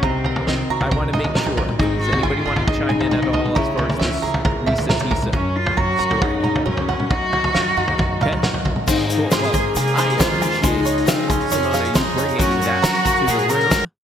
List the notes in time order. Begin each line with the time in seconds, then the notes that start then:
0.02 C2 C3 C4 D#4 A#5, kick, floor tom
0.24 A#4, floor tom
0.36 floor tom
0.47 C2 D#3 D#5, snare
0.69 C2 F#4 A#5
0.81 floor tom
0.91 C2 F#2 A#4, kick, floor tom
1.13 F2 D#4 D#5, floor tom, mid tom
1.24 floor tom
1.35 F#2 C3 A#5, snare, mid tom
1.46 floor tom
1.57 G#2 A#2 A#4, kick, floor tom
1.69 mid tom
1.78 G#1 G#2 D#3 C4 D#4 G#4, kick, floor tom
1.82 D#4 G#4
2.00 F#4
2.13 floor tom
2.23 G#1 D#3 F4 G#5, kick
2.45 G#1 D#4 G#4
2.56 floor tom
2.66 G#1 G#2 D#4 D#5, kick, floor tom
2.89 D#4 G#5, mid tom
3.01 floor tom
3.11 C2 D#3 G#4, mid tom
3.22 floor tom
3.33 D#5, floor tom
3.46 mid tom
3.55 C#2 C#3 C#4 E4 A#5, kick, floor tom
3.78 A#4, floor tom
3.90 floor tom
3.99 C#2 E3 E5, snare
4.22 C#2 G#4 A#5
4.34 floor tom
4.45 C#2 G#2 A#4, kick, floor tom
4.66 E4 E5, floor tom, mid tom
4.78 floor tom
4.89 C#2 E3 A#5, snare, mid tom
5.01 floor tom
5.11 A#4, kick, floor tom
5.22 mid tom
5.33 F#2 C#4 A#4, kick, floor tom
5.56 F4
5.66 floor tom
5.71 F4
5.77 F#2 F#3 F#4 A#5, kick
5.99 F#2 C#4 A#4
6.11 floor tom
6.22 F#2 C#3 D#4 F#5, kick, floor tom
6.44 C#4 A#5, mid tom
6.56 floor tom
6.66 F#2 F#3 C#4 A#4, mid tom
6.77 floor tom
6.89 F#5, floor tom
7.00 mid tom
7.10 F#2 D#4 F#4 F#5, kick, floor tom
7.33 F#4, floor tom
7.44 floor tom
7.54 F#2 D#3 F5, snare
7.77 F#2 D#4 F#5
7.88 floor tom
7.98 F#2 F#4, kick, floor tom
8.21 D#4 F5, floor tom, mid tom
8.33 floor tom
8.42 F#2 D#3 F#5, snare, mid tom
8.54 floor tom
8.65 F#4, kick, floor tom
8.76 mid tom
8.87 G#1 G#2 D#3 G#3 A#3 C4 D#4 G#4 C5, kick, crash, shaker
8.99 closed hi-hat
9.07 G#3 C4 D#4 G#4 C5, closed hi-hat, shaker
9.11 D#4
9.30 G#2 D#3 G#3 C4 D#4 G#4 C5 C6, snare, closed hi-hat, shaker
9.43 closed hi-hat
9.53 G#2 G#3 C4 D#4 C5, kick, closed hi-hat, shaker
9.74 C3 G#3 C4 D#4 G#4 C5 G#5, closed hi-hat, shaker
9.87 closed hi-hat, shaker
9.95 G#3 C4 D#4 G#4 C5 C6, closed hi-hat, shaker
10.10 closed hi-hat
10.17 D#2 G#2 D#3 G#3 C4 D#4 F4 G#4 C5, kick, snare, closed hi-hat, shaker
10.38 G#3 C4 D#4 G#4 C5 G#5, closed hi-hat, shaker
10.53 A#3, snare, shaker
10.61 C#2 C#3 F3 G#3 C#4 D#4 F4 G#4 C6, kick, closed hi-hat, shaker
10.83 F3 C#4 D#4 F4 G#4 C#5, closed hi-hat, shaker
10.98 closed hi-hat
11.04 C#3 F3 G#3 C4 C#4 D#4 F4 G#4, shaker
11.08 F5, snare, closed hi-hat
11.28 C#2 F3 C#4 D#4 G#4 C6, kick, closed hi-hat, shaker
11.41 closed hi-hat
11.49 F2 F3 G#3 C#4 D#4 F4 G#4 A#4 C#5, closed hi-hat, shaker
11.63 closed hi-hat, shaker
11.71 F3 C#4 D#4 F4 G#4 F5, snare, closed hi-hat, shaker
11.85 closed hi-hat
11.93 F2 C#3 F3 G#3 C#4 D#4 F4 G#4 C6, kick, snare, closed hi-hat, shaker
12.16 F3 C#4 D#4 F4 G#4 C#5, closed hi-hat, shaker
12.28 closed hi-hat, shaker
12.38 F#1 F#2 F#3 A#3 C#4 F#4 A#4, kick, closed hi-hat, shaker
12.51 closed hi-hat
12.59 F#3 A#3 C#4 F#4 A#4, closed hi-hat, shaker
12.82 F#3 A#3 C#4 F#4 A#4 A#5, snare, closed hi-hat, shaker
12.95 closed hi-hat
13.05 F#2 F#3 A#3 C#4 F4 A#4, kick, closed hi-hat, shaker
13.26 A#2 F#3 A#3 C#4 F4 F#4 G#4 A#4 F#5, closed hi-hat, shaker
13.39 closed hi-hat, shaker
13.48 F#3 A#3 C#4 F#4 A#4 A#5, closed hi-hat, shaker
13.61 closed hi-hat
13.70 F#2 F#3 A#3 C#4 F#4 A#4, kick, snare, closed hi-hat, shaker